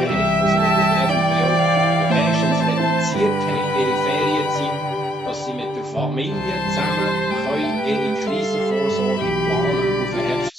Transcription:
Already playing: grand piano B2 F4 D5, violin D5
0.09 grand piano C2, cello E3, viola E5, violin E5 G5
0.43 grand piano G2
0.60 violin A5
0.76 grand piano G3
1.09 grand piano E4, viola D5, violin G5
1.42 grand piano C5
1.59 violin F5
1.76 grand piano E4
2.10 grand piano A2, viola C5, violin E5 A5
2.19 viola D5
2.26 viola C5
2.34 viola D5
2.42 grand piano C4, viola C5
2.51 viola D5
2.60 viola C5, violin A5
2.68 viola D5
2.77 grand piano E4 C5, viola C5
3.14 grand piano G2, cello D3, viola B4, violin G5 B5
3.50 grand piano D3
3.86 grand piano G3
4.20 grand piano G4
4.55 grand piano D5
4.91 grand piano G4
5.26 grand piano D5
5.60 grand piano G4
5.97 grand piano D3
6.30 grand piano C2, cello E3, viola C5, violin A5 C6
6.65 grand piano G2
6.98 grand piano G3
7.30 cello A3, grand piano G4, violin G5 A5
7.63 grand piano E5
7.77 viola B4, violin G5
7.95 grand piano G4
8.26 cello G3, viola A4, grand piano E5, violin F5 C6
8.59 grand piano G4
8.74 violin E5 B5
8.90 grand piano G2
9.19 grand piano B1, cello E3, viola G4, violin G5
9.52 grand piano B2
9.67 cello D3, violin D5
9.84 grand piano G3
10.13 cello D3, viola F4, grand piano G4, violin A5
10.46 grand piano F5

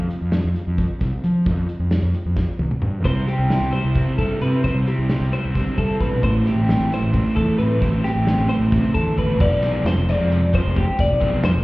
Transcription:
0.10 closed hi-hat
0.21 fingered electric bass F2
0.32 snare, closed hi-hat
0.44 fingered electric bass F2
0.56 closed hi-hat
0.67 fingered electric bass F2
0.78 kick, closed hi-hat
1.00 fingered electric bass C2, kick, snare, closed hi-hat
1.24 fingered electric bass F3, closed hi-hat
1.46 fingered electric bass F2, kick, closed hi-hat
1.69 closed hi-hat
1.79 fingered electric bass F2
1.91 snare, closed hi-hat
2.02 fingered electric bass F2
2.14 closed hi-hat
2.25 fingered electric bass F2
2.36 kick, snare
2.59 fingered electric bass C2, high tom
2.71 mid tom
2.82 fingered electric bass G2, mid tom
3.04 fingered electric bass C2, overdriven electric guitar C3 G3 C4 E4, clean electric guitar C5, kick, closed hi-hat
3.27 overdriven electric guitar G3 C4 E4, clean electric guitar G4, closed hi-hat
3.39 fingered electric bass C2
3.49 overdriven electric guitar C3 G3 C4 E4, snare, closed hi-hat
3.61 fingered electric bass C2
3.72 overdriven electric guitar G3 C4 E4, clean electric guitar C5, closed hi-hat
3.85 fingered electric bass C2
3.95 overdriven electric guitar C3 G3 C4 E4, kick, closed hi-hat
4.18 fingered electric bass G2, clean electric guitar G2 A4, overdriven electric guitar C3 G3 C4 E4, kick, closed hi-hat
4.41 fingered electric bass C3, overdriven electric guitar C3 G3 C4 E4, clean electric guitar B4, closed hi-hat
4.64 fingered electric bass C2, overdriven electric guitar C3 G3 C4 E4, clean electric guitar C5, kick, closed hi-hat
4.87 overdriven electric guitar G3 C4 E4, clean electric guitar G4, closed hi-hat
4.98 fingered electric bass C2
5.09 overdriven electric guitar C3 G3 C4 E4, snare, closed hi-hat
5.21 fingered electric bass C2
5.32 overdriven electric guitar G3 C4 E4, clean electric guitar C5, closed hi-hat
5.45 fingered electric bass C2
5.55 overdriven electric guitar C3 G3 C4 E4, clean electric guitar D3, kick, snare, closed hi-hat
5.77 fingered electric bass G2, overdriven electric guitar C3 G3 C4 E4, clean electric guitar A4, kick, closed hi-hat
6.00 fingered electric bass A#1, clean electric guitar B2 B4, overdriven electric guitar C3 G3 C4 E4, kick, closed hi-hat
6.22 fingered electric bass A1, overdriven electric guitar A2 E3 A3 C4 E4, clean electric guitar C5, kick, closed hi-hat
6.45 overdriven electric guitar A3 C4 E4, clean electric guitar G4, snare, closed hi-hat
6.56 fingered electric bass A1
6.67 overdriven electric guitar A2 E3 A3 C4 E4, snare, closed hi-hat
6.80 fingered electric bass A1
6.91 overdriven electric guitar A3 C4 E4, clean electric guitar C5, snare, closed hi-hat
7.02 fingered electric bass A1
7.11 overdriven electric guitar E3 A3 C4 E4, kick, closed hi-hat
7.16 clean electric guitar D4
7.26 clean electric guitar E4
7.34 fingered electric bass E2, overdriven electric guitar A2 E3 A3 C4 E4, clean electric guitar A4, kick, closed hi-hat
7.58 fingered electric bass A2, overdriven electric guitar E3 A3 C4 E4, clean electric guitar B4, closed hi-hat
7.79 fingered electric bass A1, overdriven electric guitar A2 E3 A3 C4 E4, clean electric guitar C5, kick, closed hi-hat
7.83 clean electric guitar A2
8.03 overdriven electric guitar A3 C4 E4, clean electric guitar G4, snare, closed hi-hat
8.16 fingered electric bass A1
8.26 overdriven electric guitar A2 E3 A3 C4 E4, snare, closed hi-hat
8.38 fingered electric bass A1
8.48 overdriven electric guitar A3 C4 E4, clean electric guitar C5, closed hi-hat
8.59 fingered electric bass A1
8.72 clean electric guitar C3, overdriven electric guitar E3 A3 C4 E4, kick, closed hi-hat
8.94 fingered electric bass E2, overdriven electric guitar A2 E3 A3 C4 E4, clean electric guitar D3 A4, kick, closed hi-hat
9.18 fingered electric bass G1, overdriven electric guitar E3 A3 C4 E4, clean electric guitar B4, kick, closed hi-hat
9.40 fingered electric bass F1, clean electric guitar D5, kick, crash
9.52 fingered electric bass B1
9.63 overdriven electric guitar C3 F3 G#3 C4, snare, ride
9.84 fingered electric bass F2, clean electric guitar C5, snare, ride
9.96 fingered electric bass F1
10.09 overdriven electric guitar C3 F3 G#3 C4, clean electric guitar D5, snare, ride
10.19 fingered electric bass F2
10.32 ride
10.53 overdriven electric guitar C3 F3 G#3 C4, clean electric guitar C5, kick, ride
10.65 fingered electric bass F1
10.76 clean electric guitar G4, kick, ride
10.99 fingered electric bass F1, clean electric guitar D5, kick, ride
11.10 fingered electric bass B1
11.20 overdriven electric guitar C3 F3 G#3 C4, kick, ride
11.43 fingered electric bass F2, clean electric guitar C5, snare, ride
11.55 fingered electric bass F1

